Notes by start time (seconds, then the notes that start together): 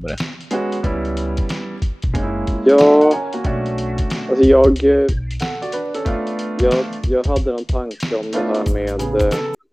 Already playing: A1
0.08 closed hi-hat
0.18 snare, closed hi-hat
0.41 closed hi-hat
0.51 G#3 B3 C#4 F#4, closed hi-hat
0.72 closed hi-hat
0.83 C#2 G3 B3 C#4 E4, kick, closed hi-hat
1.05 closed hi-hat
1.17 closed hi-hat
1.37 kick, closed hi-hat
1.49 snare, closed hi-hat
1.82 kick, closed hi-hat
2.02 B1, kick, closed hi-hat
2.14 F#1 G#3 A#3 C#4 D#4, kick, closed hi-hat
2.23 E4
2.47 kick, closed hi-hat
2.69 closed hi-hat
2.78 A#3 F#4 E5, snare, closed hi-hat
3.01 F#5, closed hi-hat
3.11 C#4 A#4 G#5, closed hi-hat
3.33 A#3 F#4, closed hi-hat
3.44 B1 A3 C#4 D4 F#4, kick, closed hi-hat
3.66 closed hi-hat
3.78 closed hi-hat
3.98 kick, closed hi-hat
4.10 snare, closed hi-hat
4.43 C#2, kick, closed hi-hat
4.64 kick, closed hi-hat
4.76 closed hi-hat
5.09 B1, kick, closed hi-hat
5.31 closed hi-hat
5.40 A4 F#5, snare, closed hi-hat
5.62 F#4 D5, closed hi-hat
5.72 D4 B4, closed hi-hat
5.94 C#4 A4, closed hi-hat
6.05 A3 B3 D4 F4, kick, closed hi-hat
6.27 closed hi-hat
6.39 closed hi-hat
6.59 kick, closed hi-hat
6.71 snare, closed hi-hat
6.93 closed hi-hat
7.04 kick, closed hi-hat
7.24 kick, closed hi-hat
7.36 kick, closed hi-hat
7.58 closed hi-hat
7.69 kick, closed hi-hat
7.91 closed hi-hat
8.00 snare, closed hi-hat
8.23 closed hi-hat
8.33 A3 B3 D4 F4, closed hi-hat
8.54 closed hi-hat
8.66 A1, kick, closed hi-hat, shaker
8.87 closed hi-hat, shaker
8.99 C#3 B3 G#4, closed hi-hat, shaker
9.19 kick, closed hi-hat, shaker
9.31 A4, snare, closed hi-hat, shaker